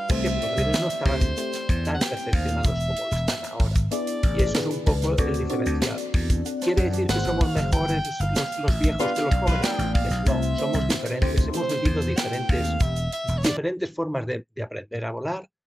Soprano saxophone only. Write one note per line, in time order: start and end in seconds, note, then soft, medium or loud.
0.00 0.12 F5 loud
0.11 1.05 E5 loud
1.06 1.90 C5 loud
1.95 2.03 F#5 medium
2.02 2.36 G5 medium
2.34 2.67 F5 medium
2.65 3.65 E5 loud
3.93 4.84 D5 medium
7.10 7.44 F#5 loud
7.42 7.72 F5 loud
7.73 8.22 G5 loud
8.21 8.70 F5 loud
8.68 9.00 E5 medium
9.00 9.65 F5 loud
9.63 9.93 G5 medium
9.94 10.28 F5 medium
10.27 11.27 E5 loud
11.55 12.19 C5 loud
12.17 12.52 G5 medium
12.51 12.83 F5 loud
12.82 13.12 E5 loud
13.13 13.39 E5 loud
13.38 13.46 C#5 medium
13.44 13.57 D5 loud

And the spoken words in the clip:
¿Por qué? Porque los aviones no estaban tan perfeccionados como lo están ahora. Y eso es un poco el diferencial. ¿Quiere decir que somos mejores los, viejos que los jóvenes? No, somos diferentes. Hemos vivido diferentes, diferentes formas de aprender a volar,